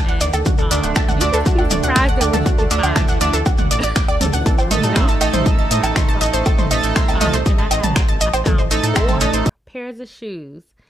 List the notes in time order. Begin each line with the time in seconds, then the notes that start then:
0.09 D2 F#5 F#6, closed hi-hat
0.21 D2 D5 D6, closed hi-hat, shekere
0.33 D2 A4 A5, closed hi-hat, low woodblock, shekere
0.45 D2 F#4 F#5, kick, closed hi-hat, mid tom, shekere
0.58 D2 A4 A5, shekere
0.71 D2 D3 A3 D4 D5 D6, closed hi-hat, shekere
0.83 D1 F#5 F#6, closed hi-hat, shekere
0.95 D2 A5 A6, finger snap, kick, snare, closed hi-hat, low woodblock, shekere
1.08 D2 F#5 F#6, snare, mid tom, shekere
1.21 D2 D3 A3 D4 D5 D6, closed hi-hat, shekere
1.33 D2 A4 A5, closed hi-hat, shekere
1.46 D2 F#4 F#5, kick, closed hi-hat, shekere
1.58 D2 F#5 F#6, low woodblock
1.71 D1 D5 D6, closed hi-hat, mid tom, shekere
1.83 D2 F#5 F#6, closed hi-hat, shekere
1.96 D2 A5 A6, finger snap, kick, snare, closed hi-hat, open hi-hat, shekere
2.09 D2 F#5 F#6
2.21 D2 D5 D6, closed hi-hat, low woodblock, shekere
2.33 D2 A4 A5, closed hi-hat, mid tom, shekere
2.46 D2 F#4 F#5, kick, closed hi-hat, shekere
2.58 D2 A4 A5, shekere
2.71 D2 D3 A3 D4 D5 D6, closed hi-hat, shekere
2.83 D2 F#5 F#6, closed hi-hat, low woodblock, shekere
2.96 D2 A5 A6, finger snap, kick, snare, closed hi-hat, mid tom, shekere
3.08 D2 F#5 F#6, snare, shekere
3.21 D2 D3 A3 D4 D5 D6, closed hi-hat, shekere
3.33 D2 A4 A5, closed hi-hat, shekere
3.46 D2 F#4 F#5, kick, closed hi-hat, low woodblock, shekere
3.58 D2 F#5 F#6, mid tom, shekere
3.71 A1 D5 D6, closed hi-hat, shekere
3.83 A1 D5 D6, closed hi-hat, shekere
3.96 D2 D6, finger snap, kick, snare, closed hi-hat, shekere
4.08 D2 D5 D6, closed hi-hat, low woodblock
4.21 D2 A4 A5, closed hi-hat, mid tom, shekere
4.33 D2 F#5 F#6, closed hi-hat, shekere
4.46 A1 A4 A5, kick, closed hi-hat, shekere
4.58 A1 C5 C6, low woodblock, shekere
4.71 A1 A3 D#4 A4 D#5 D#6, closed hi-hat, mid tom, shekere
4.83 A2 A5 A6, closed hi-hat, shekere
4.96 A1 C6, finger snap, kick, snare, closed hi-hat, shekere
5.08 A1 A5 A6, snare, shekere
5.21 A1 A3 D#4 A4 D#5 D#6, closed hi-hat, low woodblock, shekere
5.34 A1 C5 C6, closed hi-hat, mid tom, shekere
5.46 A1 D#5 D#6, kick, closed hi-hat, shekere
5.59 A1 A5 A6
5.71 A2 D#5 D#6, closed hi-hat, shekere
5.83 A1 A5 A6, closed hi-hat, low woodblock, shekere
5.96 A1 C6, finger snap, kick, snare, closed hi-hat, mid tom, open hi-hat, shekere
6.09 A1 A5 A6
6.21 A1 D#5 D#6, closed hi-hat, shekere
6.34 A1 C5 C6, closed hi-hat, shekere
6.46 A1 A4 A5, kick, closed hi-hat, low woodblock, shekere
6.58 A1 C5 C6, mid tom, shekere
6.71 A1 A3 D#4 A4 D#5 D#6, closed hi-hat, shekere
6.83 A1 A5 A6, closed hi-hat, shekere
6.96 C2 C6, finger snap, kick, snare, closed hi-hat, shekere
7.08 C2 A5 A6, snare, low woodblock, shekere
7.21 C2 A3 D#4 A4 D#5 D#6, closed hi-hat, mid tom, shekere
7.33 C2 C5 C6, closed hi-hat, shekere
7.46 A1 D#5 D#6, kick, closed hi-hat, shekere
7.58 A1 A5 A6
7.71 A1 D#5 D#6, closed hi-hat, low woodblock, shekere
7.83 A1 A5 A6, closed hi-hat, mid tom, shekere
7.96 A1 C6, finger snap, kick, snare, closed hi-hat, shekere
8.08 A1 A5 A6, closed hi-hat
8.21 A1 D#5 D#6, closed hi-hat, shekere
8.33 A1 C5 C6, closed hi-hat, low woodblock, shekere
8.46 A1 A4 A5, kick, closed hi-hat, mid tom, shekere
8.58 A1 C5 C6, shekere
8.71 A1 A3 D#4 A4 D#5 D#6, closed hi-hat, shekere
8.83 A2 A5 A6, closed hi-hat, shekere
8.95 A1 C6, finger snap, kick, snare, closed hi-hat, low woodblock, shekere
9.08 A1 A5 A6, snare, mid tom, shekere
9.21 A1 A3 D#4 A4 D#5 D#6, closed hi-hat, shekere
9.34 A1 C5 C6, closed hi-hat, shekere
9.46 A1 D#5 D#6, kick, closed hi-hat, shekere